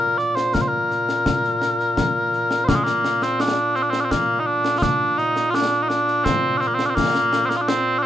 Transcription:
Already playing: bagpipes A#2 A#4
0.18 bagpipes D5, snare
0.35 bagpipes C5, snare
0.54 bagpipes A#4, concert bass drum, snare
0.61 bagpipes C5
0.68 bagpipes A#4
0.91 snare
1.09 snare
1.26 concert bass drum, snare
1.44 snare
1.62 snare
1.80 snare
1.97 concert bass drum, snare
2.33 snare
2.51 snare
2.64 bagpipes C5
2.69 bagpipes A#3, concert bass drum, snare
2.75 bagpipes G#3
2.84 bagpipes A#3, snare
3.05 snare
3.22 bagpipes C4, snare
3.40 bagpipes D4, snare
3.75 bagpipes C4, snare
3.82 bagpipes D4
3.90 bagpipes C4, snare
4.00 bagpipes D4
4.04 bagpipes C4
4.11 bagpipes A#3, concert bass drum, snare
4.40 bagpipes D#4
4.46 bagpipes D4
4.65 snare
4.78 bagpipes F4
4.82 bagpipes D4, concert bass drum, snare
5.18 bagpipes D#4, snare
5.36 snare
5.50 bagpipes F4
5.54 bagpipes D4, snare
5.72 snare
5.83 bagpipes D#4
5.88 bagpipes D4, snare
6.08 snare
6.24 bagpipes C4, concert bass drum, snare
6.57 bagpipes C4 D4
6.61 snare
6.67 bagpipes A#3
6.74 bagpipes C4
6.79 snare
6.85 bagpipes C4 D4
6.95 bagpipes A#3, concert bass drum, snare
7.15 snare
7.33 snare
7.46 bagpipes A#3 C4
7.51 snare
7.57 bagpipes F4
7.61 bagpipes D4
7.68 bagpipes C4, snare
7.98 bagpipes D4
8.02 bagpipes C4

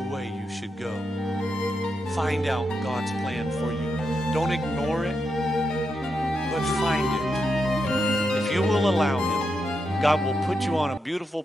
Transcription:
Already playing: cello G2, violin G5 A#5
0.73 cello G2, viola A#3, violin A#4
0.85 violin D#5
0.95 violin F5
1.18 violin G5
1.40 violin C6
1.84 violin A#5
2.05 cello F#2, viola C4, violin A4 A5
2.27 violin F#5
2.49 violin A5
2.70 cello G2, viola A#3, violin G4 A#5
2.92 violin A5
3.13 violin G5
3.35 cello D#2, violin A#4
3.46 violin C5
3.57 violin D5
3.77 violin D#5
3.99 violin C5 A5
4.41 violin G5
4.62 cello D2, violin A#4 F5
4.84 violin D5
5.05 violin F5
5.27 cello D#2, viola A#3, violin G5
5.70 violin D#5
5.91 cello D#2, viola D#4, violin G4
6.02 viola C4, violin F5
6.12 viola D#4, violin G5
6.23 viola C4
6.34 viola D#4, violin G#5
6.45 viola C4
6.56 cello D2, viola G4, violin D6
6.68 viola F4
6.78 viola G4, violin B5
6.89 viola F4
6.99 viola G4, violin C6
7.10 viola F4
7.21 cello C2, viola C4, violin D#5
7.32 viola D#4, violin G#5
7.42 viola C4, violin A#5
7.55 viola D#4
7.64 viola C4, violin C6
7.76 viola D#4
7.86 cello G#2, viola C4, violin C5 F6
7.98 viola D#4
8.09 viola C4
8.19 viola D#4
8.30 viola C4, violin D#6
8.41 viola D#4
8.51 cello G2, viola G4, violin A#4
8.63 viola D#4, violin D#5
8.74 viola G4, violin F5
8.85 viola D#4
8.95 viola G4, violin G5
9.07 viola D#4
9.18 cello F2, viola C4, violin G#4 C6
9.29 viola D4
9.41 viola C4, violin G#5
9.53 viola D4
9.64 viola C4, violin F5
9.76 viola D4
9.87 cello G2, viola D#4, violin G4 G5
9.99 viola C4
10.11 viola D#4
10.22 viola C4
10.33 viola D#4
10.45 viola C4
10.56 viola B3
10.68 viola C4
10.91 viola D4

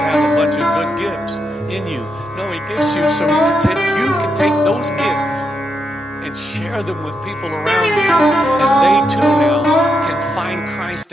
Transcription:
Already playing: tanpura C#2 G#2 C#3, sitar C#4
0.13 sitar D4
0.34 tanpura C#3
0.60 sitar E4
0.97 tanpura C#2
1.59 tanpura G#2
2.18 tanpura C#3
2.77 sitar D4
2.82 tanpura C#3
3.02 sitar D4
3.28 sitar E4
3.44 tanpura C#2
3.76 sitar G4
4.04 tanpura G#2, sitar E4
4.40 sitar D4
4.69 tanpura C#3, sitar C#4
4.98 sitar C#4
5.31 tanpura C#3
5.93 tanpura C#2
6.53 tanpura G#2
7.15 tanpura C#3
7.66 sitar A4
7.77 tanpura C#3
7.82 sitar G#4
7.96 sitar G4
8.09 sitar E4
8.19 sitar D4
8.31 sitar E4
8.41 tanpura C#2, sitar C4
8.59 sitar C4
8.71 sitar C#4
9.02 tanpura G#2
9.21 sitar D4
9.63 tanpura C#3, sitar E4
10.27 tanpura C#3
10.89 tanpura C#2

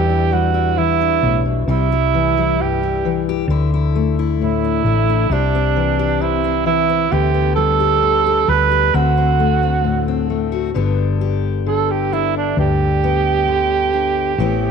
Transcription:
Already playing: steel-string acoustic guitar E2 G3 D4, fingered electric bass E2, tenor saxophone G4
0.10 steel-string acoustic guitar E4
0.32 steel-string acoustic guitar G3, tenor saxophone F#4
0.54 steel-string acoustic guitar E4
0.77 steel-string acoustic guitar E2, tenor saxophone E4
1.01 steel-string acoustic guitar D4
1.23 fingered electric bass B1, steel-string acoustic guitar A2
1.46 steel-string acoustic guitar B2
1.67 fingered electric bass C2, steel-string acoustic guitar C3 G3, tenor saxophone E4
1.92 steel-string acoustic guitar G3
2.14 steel-string acoustic guitar E3
2.38 steel-string acoustic guitar G3
2.60 steel-string acoustic guitar G2, tenor saxophone G4
2.83 steel-string acoustic guitar E4
3.05 steel-string acoustic guitar E3
3.29 steel-string acoustic guitar G4
3.48 fingered electric bass D2, steel-string acoustic guitar D3 E4
3.74 steel-string acoustic guitar E4
3.96 steel-string acoustic guitar A3
4.19 steel-string acoustic guitar E4
4.41 steel-string acoustic guitar A2, tenor saxophone E4
4.64 steel-string acoustic guitar D4
4.84 fingered electric bass A1, steel-string acoustic guitar A3
5.10 steel-string acoustic guitar D4
5.29 fingered electric bass C2, steel-string acoustic guitar C3 G4, tenor saxophone D4
5.55 steel-string acoustic guitar C4
5.76 steel-string acoustic guitar E3
5.99 steel-string acoustic guitar G4
6.21 steel-string acoustic guitar C3, tenor saxophone E4
6.44 steel-string acoustic guitar C4
6.66 steel-string acoustic guitar E3, tenor saxophone E4
6.90 steel-string acoustic guitar C4
7.12 fingered electric bass D2, steel-string acoustic guitar D3 B3, tenor saxophone G4
7.34 steel-string acoustic guitar B3
7.56 steel-string acoustic guitar G3, tenor saxophone A4
7.80 steel-string acoustic guitar G4
8.03 steel-string acoustic guitar D3
8.26 steel-string acoustic guitar G4
8.47 fingered electric bass D2, steel-string acoustic guitar G3, tenor saxophone B4
8.71 steel-string acoustic guitar G4
8.94 fingered electric bass D2, steel-string acoustic guitar D3 C4, tenor saxophone F#4
9.17 steel-string acoustic guitar C4
9.40 steel-string acoustic guitar A3
9.63 steel-string acoustic guitar C4
9.84 steel-string acoustic guitar A2
10.08 steel-string acoustic guitar C4
10.30 steel-string acoustic guitar A3
10.52 steel-string acoustic guitar F#4
10.74 fingered electric bass G1, steel-string acoustic guitar G2 D3 B3 D4 G4
11.21 steel-string acoustic guitar G4
11.66 steel-string acoustic guitar D3, tenor saxophone A4
11.90 tenor saxophone G4
12.13 steel-string acoustic guitar D4, tenor saxophone E4
12.37 tenor saxophone D4
12.57 fingered electric bass D2, steel-string acoustic guitar G2, tenor saxophone G4
13.04 steel-string acoustic guitar B3
13.48 steel-string acoustic guitar D3
13.93 steel-string acoustic guitar D4
14.38 fingered electric bass A1, steel-string acoustic guitar A2 E3 B3 C4 E4

